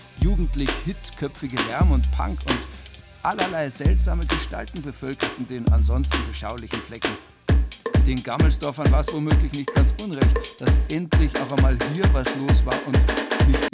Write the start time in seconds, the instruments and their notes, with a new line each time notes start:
Already playing: 808-style bass C#2
0.22 808-style bass F1, closed hi-hat
0.59 closed hi-hat
0.67 clap, closed hi-hat
1.04 closed hi-hat
1.13 closed hi-hat
1.50 closed hi-hat
1.58 clap, closed hi-hat
1.81 808-style bass C2
2.04 closed hi-hat
2.41 closed hi-hat
2.49 clap, closed hi-hat
2.86 closed hi-hat
2.94 closed hi-hat
3.31 closed hi-hat
3.40 clap, closed hi-hat
3.85 808-style bass A#1, closed hi-hat
4.22 closed hi-hat
4.31 clap, closed hi-hat
4.68 closed hi-hat
4.76 closed hi-hat
5.13 closed hi-hat
5.22 clap, closed hi-hat
5.67 808-style bass C#2, closed hi-hat
6.04 closed hi-hat
6.13 clap, closed hi-hat
6.50 closed hi-hat
6.58 closed hi-hat
6.72 clap
6.95 closed hi-hat
7.03 clap, closed hi-hat
7.49 kick, snare, closed hi-hat
7.72 open hi-hat
7.86 cross-stick, closed hi-hat
7.94 kick, snare, closed hi-hat
8.17 open hi-hat
8.31 closed hi-hat
8.40 kick, snare, closed hi-hat
8.63 open hi-hat
8.77 closed hi-hat
8.85 kick, snare, closed hi-hat
9.08 cross-stick, open hi-hat
9.31 kick, snare, closed hi-hat
9.54 open hi-hat
9.68 cross-stick, closed hi-hat
9.76 kick, snare, closed hi-hat
9.99 open hi-hat
10.13 closed hi-hat
10.22 kick, snare, closed hi-hat
10.36 cross-stick
10.44 open hi-hat
10.59 closed hi-hat
10.67 kick, snare, closed hi-hat
10.90 open hi-hat
11.13 kick, snare, closed hi-hat
11.35 snare, open hi-hat
11.50 closed hi-hat
11.58 kick, snare, closed hi-hat
11.81 snare, open hi-hat
11.95 closed hi-hat
12.04 kick, snare, closed hi-hat
12.26 snare, open hi-hat
12.41 closed hi-hat
12.49 kick, snare, closed hi-hat
12.72 snare, open hi-hat
12.94 kick, snare, closed hi-hat
13.09 snare
13.17 snare, open hi-hat
13.31 snare, closed hi-hat
13.40 kick, snare, closed hi-hat
13.54 snare
13.63 snare, open hi-hat